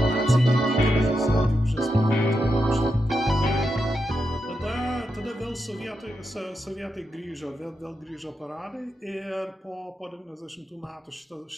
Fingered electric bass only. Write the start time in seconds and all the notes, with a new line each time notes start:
0.29 B2
0.61 muted fingered electric bass stroke
0.78 A1
1.28 G#1
1.44 A1
1.95 A2
2.44 A1
2.94 A1
3.27 G1
3.76 A1
4.09 E1
4.59 E1
5.08 G#1
5.40 A1
5.58 A2
5.91 muted fingered electric bass stroke
6.06 G1
6.57 C#2
6.73 E1
7.23 E2
7.72 E1
8.05 B1
8.23 B1
8.56 A1
9.05 B1